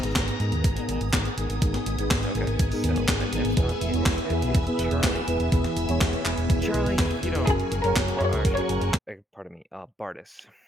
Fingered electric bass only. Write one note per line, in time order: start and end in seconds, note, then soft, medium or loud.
0.03 0.14 G#1 medium
0.16 0.26 G#1 medium
0.40 0.51 G#2 medium
0.52 0.63 D#2 medium
0.64 0.75 G#1 loud
0.89 0.99 G#1 medium
1.01 1.11 G#1 medium
1.13 1.24 G#1 loud
1.37 1.48 G#1 medium
1.50 1.60 G#1 medium
1.62 1.73 G#1 loud
1.86 1.97 G#1 medium
1.99 2.09 G#1 medium
2.11 2.21 G#1 loud
2.35 2.46 G#1 medium
2.47 2.58 G#1 medium
2.60 2.70 G#1 loud
2.84 2.94 D#2 medium
2.96 3.07 G#1 medium
3.08 3.19 G#1 loud
3.33 3.43 G#1 medium
3.45 3.55 G#1 medium
3.57 3.68 E1 loud
3.81 3.92 E1 medium
3.94 4.04 E1 medium
4.06 4.16 E1 loud
4.30 4.41 E2 medium
4.42 4.53 B1 medium
4.55 4.65 E1 loud
4.79 4.90 E1 medium
4.91 5.02 E1 medium
5.03 5.14 E1 loud
5.28 5.38 E1 medium
5.40 5.50 E1 medium
5.52 5.63 E1 loud
5.76 5.87 E1 medium
5.89 5.99 E1 medium
6.01 6.12 E1 loud
6.25 6.36 E1 medium
6.38 6.48 E1 medium
6.50 6.60 E1 loud
6.74 6.85 B1 medium
6.86 6.97 E1 medium
6.99 7.09 E1 medium
7.23 7.33 E1 medium
7.35 7.46 E1 medium
7.47 7.58 F#1 loud
7.72 7.82 F#1 medium
7.84 7.94 F#1 medium
7.96 8.07 F#1 loud
8.20 8.31 F#2 medium
8.33 8.43 C#2 medium
8.45 8.55 F#1 loud
8.69 8.80 F#1 medium
8.81 8.92 F#1 medium
8.94 8.99 F#1 loud